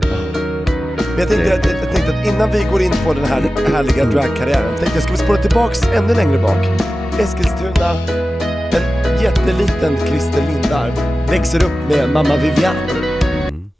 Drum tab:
CC |x-----|------|------|------|
HH |-xxxxx|xxxxxx|xxxxxx|xxxxxx|
SD |---o--|---oo-|---o--|---oo-|
BD |o-o--o|o-----|o-o--o|o----o|

CC |x-----|------|------|
HH |-xxxxx|xxxxxx|xxxxxx|
SD |---o--|---oo-|---o--|
BD |o----o|o-----|o----o|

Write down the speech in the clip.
Ja. Men jag tänkte, att, jag tänkte att innan vi går in på den här härliga dragkarriären, tänkte jag, ska vi spåra tillbaks ännu längre bak? Eskilstuna, en jätteliten Christer Lindarw växer upp med mamma Vivian Mm.